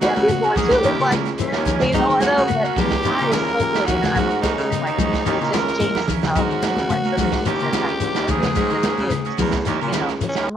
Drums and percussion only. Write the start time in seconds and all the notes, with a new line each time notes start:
0.01 snare, closed hi-hat, high conga, shekere
0.16 high conga, shekere
0.28 snare, closed hi-hat, high conga, claves, shekere
0.43 closed hi-hat, shekere
0.55 kick, open hi-hat, high conga, low conga, shekere
0.70 kick, snare, closed hi-hat, shekere
0.83 snare, closed hi-hat, claves, shekere
1.00 shekere
1.11 snare, closed hi-hat, high conga, claves, shekere
1.25 snare, closed hi-hat, shekere
1.38 closed hi-hat, shekere
1.52 snare, claves, shekere
1.65 kick, closed hi-hat, low conga, shekere
1.80 snare, high conga, low conga, shekere
1.92 kick, closed hi-hat, claves, shekere
2.10 shekere
2.20 snare, closed hi-hat, high conga, shekere
2.38 high conga, shekere
2.48 closed hi-hat, high conga, claves, shekere
2.65 shekere
2.76 kick, snare, open hi-hat, high conga, low conga, shekere
2.91 kick, snare, shekere
3.03 closed hi-hat, claves, shekere
3.18 closed hi-hat, shekere
3.31 snare, closed hi-hat, high conga, claves, shekere
3.47 snare, shekere
3.60 closed hi-hat, shekere
3.75 snare, closed hi-hat, claves, shekere
3.88 kick, closed hi-hat, low conga, shekere
4.03 snare, closed hi-hat, high conga, low conga, shekere
4.16 kick, snare, closed hi-hat, claves, shekere
4.30 closed hi-hat, shekere
4.43 kick, snare, closed hi-hat, high conga, shekere
4.59 snare, shekere
4.70 snare, closed hi-hat, claves, shekere
4.87 closed hi-hat, shekere
4.99 kick, closed hi-hat, high conga, low conga, shekere
5.13 kick, snare, closed hi-hat, shekere
5.26 snare, closed hi-hat, claves, shekere
5.41 shekere
5.53 snare, closed hi-hat, high conga, claves, shekere
5.68 snare, closed hi-hat, shekere
5.80 closed hi-hat, high conga, shekere
5.95 snare, low conga, claves, shekere
6.08 kick, open hi-hat, low conga, shekere
6.23 snare, low conga, shekere
6.35 kick, closed hi-hat, claves, shekere
6.51 shekere
6.63 snare, closed hi-hat, high conga, shekere
6.77 snare, high conga, shekere
6.90 closed hi-hat, high conga, claves, shekere
7.04 shekere
7.17 kick, open hi-hat, high conga, low conga, shekere
7.32 kick, snare, shekere
7.45 closed hi-hat, claves, shekere
7.60 closed hi-hat, shekere
7.73 snare, closed hi-hat, high conga, claves, shekere
7.88 shekere
8.00 closed hi-hat, shekere
8.15 snare, closed hi-hat, claves, shekere
8.28 kick, closed hi-hat, high conga, low conga, shekere
8.43 snare, closed hi-hat, high conga, low conga, shekere
8.55 kick, snare, closed hi-hat, claves, shekere
8.70 closed hi-hat, shekere
8.83 snare, closed hi-hat, high conga, shekere
8.97 high conga, shekere
9.10 snare, closed hi-hat, high conga, claves, shekere
9.25 closed hi-hat, shekere
9.37 kick, open hi-hat, high conga, low conga, shekere
9.51 kick, snare, closed hi-hat, shekere
9.65 snare, closed hi-hat, claves, shekere
9.81 shekere
9.92 snare, closed hi-hat, high conga, claves, shekere
10.08 snare, closed hi-hat, shekere
10.21 closed hi-hat, shekere
10.35 snare, claves, shekere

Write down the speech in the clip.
there before too. It's like, but you know what though? But you know, God is so good. You know, I was reading like it's just James, um, you know, 117 says that, you know, every good gift, you know, is from